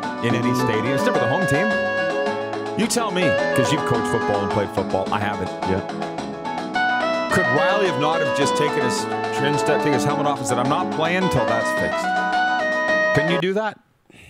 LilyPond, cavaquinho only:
\new Staff \with { instrumentName = "Cavaquinho" } { \time 4/4 \key b \dorian \tempo 4 = 107 <d' a' b' d''>16 <a' b' d''>8 <a' b' d''>8 <a' b' d''>16 <d' a' b' d''>16 <a' b' d''>16 <fis' b' cis'' fis''>16 <b' cis'' fis''>16 r16 <b' cis'' fis''>8 <b' cis'' fis''>16 <fis' b' cis'' fis''>16 <b' cis'' fis''>16 | <a' cis'' e'' gis''>16 <cis'' e'' gis''>8 <cis'' e'' gis''>8 <cis'' e'' gis''>16 <a' cis'' e'' gis''>16 <cis'' e'' gis''>16 <e' gis' b' d''>16 <gis' b' d''>16 r16 <gis' b' d''>8 <gis' b' d''>16 <e' gis' b' d''>16 <gis' b' d''>16 | <a' cis'' e'' gis''>16 <cis'' e'' gis''>8 <cis'' e'' gis''>8 <cis'' e'' gis''>16 <a' cis'' e'' gis''>16 <cis'' e'' gis''>16 <a' cis'' e'' gis''>16 <cis'' e'' gis''>16 r16 <cis'' e'' gis''>8 <cis'' e'' gis''>16 <a' cis'' e'' gis''>16 <cis'' e'' gis''>16 | <dis' a' b' dis''>16 <a' b' dis''>8 <a' b' dis''>16 <dis' a' b' dis''>16 <a' b' dis''>16 r16 <a' b' dis''>16 <dis' a' b' dis''>16 <a' b' dis''>16 r16 <a' b' dis''>8 <a' b' dis''>16 <dis' a' b' dis''>16 <a' b' dis''>16 |
<e' a' cis'' fis''>16 <a' cis'' fis''>8 <a' cis'' fis''>16 <e' a' cis'' fis''>16 <a' cis'' fis''>16 r16 <a' cis'' fis''>16 <e' a' cis'' fis''>16 <a' cis'' fis''>16 r16 <a' cis'' fis''>8 <a' cis'' fis''>16 <e' a' cis'' fis''>16 <a' cis'' fis''>16 | <dis' a' b' dis''>16 <a' b' dis''>8 <a' b' dis''>16 <dis' a' b' dis''>16 <a' b' dis''>16 r16 <a' b' dis''>16 <dis' a' b' dis''>16 <a' b' dis''>16 r16 <a' b' dis''>8 <a' b' dis''>16 <dis' a' b' dis''>16 <a' b' dis''>16 | }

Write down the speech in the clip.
in any mm-hmm. stadium. It's never the home team. You tell me, because you've coached football and played football. I haven't. Yeah. Could Reilly have not have just taken his chin step, take his helmet off, and said, "I'm not playing until that's fixed"? Couldn't you do that?